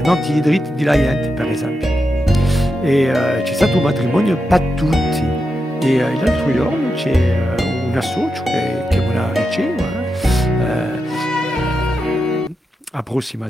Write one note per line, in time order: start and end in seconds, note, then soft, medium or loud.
0.00 0.94 B2 medium
0.00 0.92 D#3 medium
0.00 2.28 D#3 medium
0.00 0.94 A#3 medium
0.00 2.28 A#3 medium
0.00 0.49 D#4 medium
0.00 1.40 F#4 medium
0.05 2.30 F#4 medium
0.05 0.93 F#5 medium
0.50 2.23 D#4 medium
0.93 1.31 B1 medium
0.93 2.22 D#3 medium
0.93 1.38 A#3 medium
0.93 1.86 D#5 medium
1.39 3.60 A#3 medium
1.39 1.82 D#4 soft
1.39 2.27 F#4 soft
1.83 2.20 B1 medium
1.83 2.37 D#4 medium
1.83 2.29 C#5 medium
2.27 2.64 F#1 medium
2.27 4.88 F#2 medium
2.27 10.20 C#3 medium
2.27 4.93 F#3 medium
2.27 5.79 A#3 medium
2.27 12.47 C#4 medium
2.27 3.17 C#4 medium
2.27 4.05 F4 medium
2.27 4.91 F4 medium
2.27 2.71 F4 medium
2.27 3.14 F5 medium
2.73 4.89 F4 medium
3.15 4.97 C#4 medium
3.15 3.60 D#5 medium
3.60 3.97 F#1 medium
3.60 4.04 A#2 medium
3.60 4.05 A#3 medium
3.60 4.92 F5 medium
4.05 4.49 B2 medium
4.05 4.93 A#3 medium
4.05 4.49 C#4 medium
4.05 4.94 F4 medium
4.49 4.86 F#1 medium
4.49 4.94 C#3 medium
4.49 6.71 C#4 medium
4.93 5.30 D#2 loud
4.93 6.69 D#3 medium
4.93 6.26 A#3 medium
4.93 7.56 D#4 medium
4.93 6.72 F#4 medium
4.93 5.81 F#5 medium
5.38 5.82 F#4 medium
5.82 8.04 F#4 medium
5.82 6.27 A#5 medium
6.26 6.63 D#2 medium
6.26 6.70 C#3 medium
6.26 6.70 A#3 medium
6.26 7.14 D#5 medium
6.70 7.14 D#3 medium
6.70 8.18 A#3 medium
6.70 7.14 C#4 soft
6.70 8.18 F#4 medium
7.14 7.51 F2 medium
7.14 7.59 F3 medium
7.14 7.68 C#4 medium
7.14 7.56 C#5 medium
7.58 7.95 F#2 loud
7.58 10.19 F#2 medium
7.58 10.22 F#3 medium
7.58 8.03 F5 medium
8.03 10.19 F4 medium
8.03 8.44 F#5 medium
8.46 10.19 C#4 medium
8.46 8.91 F#5 medium
8.90 9.27 F#2 medium
8.90 10.25 F#3 medium
8.90 9.34 A#3 medium
8.90 9.37 F5 medium
9.35 10.32 A#3 medium
9.35 9.78 C#4 medium
9.35 10.33 F4 medium
9.35 9.78 D#5 medium
9.79 10.16 F#2 medium
9.79 10.23 C#4 medium
9.79 10.25 C#5 medium
10.23 10.60 B1 loud
10.23 11.57 B2 medium
10.23 12.47 D#3 medium
10.23 11.55 D#3 medium
10.23 11.56 F#3 medium
10.23 12.01 D#4 medium
10.23 11.11 D#4 medium
10.23 12.47 F#4 medium
10.23 11.98 F#5 medium
10.27 10.68 F#4 medium
10.70 12.47 F#4 medium
11.12 12.47 D#4 medium
11.12 11.57 B4 loud
11.55 11.94 B1 medium
11.55 12.47 D#3 medium
11.55 12.00 F#3 medium
11.55 12.01 A#4 medium
12.00 12.47 F#3 medium
12.00 12.46 A#3 medium
12.00 12.47 D#4 medium
12.00 12.47 F#4 medium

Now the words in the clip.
nanti i diritti della gente, per esempio. E eh, c'è stato un matrimonio per tutti. E eh, l'altro giorno c'è eh, un associo che, che me prossima